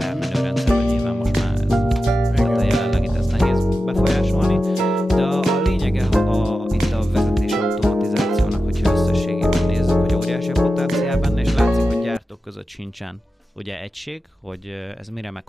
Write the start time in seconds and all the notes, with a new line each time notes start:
Already playing: C3 C4 A#4 D5 D#5 E5
0.01 snare
0.22 snare
0.34 C3 C4 A#4 D5, snare
0.56 snare
0.67 A#1 A#2 A#3 G4 D5, kick, crash, shaker
0.89 shaker
0.99 closed hi-hat
1.24 G1, shaker
1.34 finger snap, snare, closed hi-hat, shaker
1.56 shaker
1.69 A#2 A#3 G4 F5, snare, closed hi-hat, shaker
1.91 kick, shaker
2.03 A#1 G4 D5, closed hi-hat, shaker
2.07 F5
2.25 shaker
2.37 A#2 A#3 G4 C#5, kick, closed hi-hat, shaker
2.47 D5
2.59 G1, shaker
2.71 G4 D5 F5, finger snap, snare, closed hi-hat, shaker
2.93 F1, kick, shaker
3.06 F1, open hi-hat
3.27 snare, shaker
3.39 F#1 F#3 E4 G#4 A#4, kick, closed hi-hat, shaker
3.60 shaker
3.72 closed hi-hat
3.95 G#1 F#3 E4 G#4 C5, shaker
4.05 C#5, finger snap, closed hi-hat, shaker
4.10 snare
4.29 shaker
4.41 F#3 E4 G#4 C#5, closed hi-hat, shaker
4.63 shaker
4.76 G#4 A#4 E5, closed hi-hat, shaker
4.97 shaker
5.10 F#3 E4 G#4 A#4, kick, closed hi-hat, shaker
5.32 shaker
5.44 G#4 A#4, finger snap, snare, closed hi-hat, shaker
5.48 E5
5.66 F#1, kick, shaker
5.79 G1, closed hi-hat
5.99 snare, shaker
6.12 G#1 G#3 D#4 F4 C5, kick, closed hi-hat, shaker
6.34 shaker
6.45 closed hi-hat
6.69 F1, shaker
6.80 finger snap, snare, closed hi-hat, shaker
7.02 shaker
7.15 G#3 D#4 F4 G#4, snare, closed hi-hat, shaker
7.37 kick, shaker
7.49 G#4 C5 F5, closed hi-hat, shaker
7.71 shaker
7.82 G#3 D#4 F4, kick, closed hi-hat, shaker
7.87 A#4
8.04 shaker
8.17 G#4 C5 F5, finger snap, snare, closed hi-hat, shaker
8.39 G#1, kick, shaker
8.51 E1, closed hi-hat
8.73 snare, shaker
8.85 F1 F3 D#4 G#4 A4 C#5, kick, closed hi-hat, shaker
9.07 shaker
9.17 closed hi-hat, shaker
9.41 F1 F3 D#4 G#4 A4 D#5, shaker
9.53 finger snap, snare, closed hi-hat, shaker
9.75 shaker
9.88 F3 D#4 G#4 A4 C#5, closed hi-hat, shaker
10.10 kick, shaker
10.22 closed hi-hat, shaker
10.44 shaker
10.55 F3 D#4 G#4 A4 C#5, kick, closed hi-hat, shaker
10.78 shaker
10.90 D#4 A4, finger snap, snare, shaker
10.94 C#5
11.11 F#1, shaker
11.24 A1, mid tom, shaker
11.45 snare, shaker
11.58 A#1 A#3 F4 G#4 C5, kick, crash, shaker
11.67 C#5
11.80 shaker
11.90 closed hi-hat